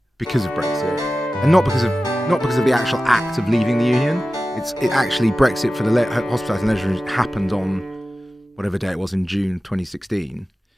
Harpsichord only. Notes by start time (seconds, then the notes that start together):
0.26 D3
0.62 A3 D4 F#4
0.98 A3 D4 F#4
1.33 G2
1.69 B3 D4 G4
2.05 B2 B3 D4 G4
2.41 C3
2.77 C4 E4 G4
3.14 E3 C4 E4 G4
3.52 D3
3.93 A3 D4
4.34 A3 D4
4.77 D3
4.83 F#3
4.90 D4
4.97 D5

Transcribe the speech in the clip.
because of Brexit, and not because of not because of the actual act of leaving the union. It's it actually Brexit for the le- hospitality and leisure happened on whatever day it was in June 2016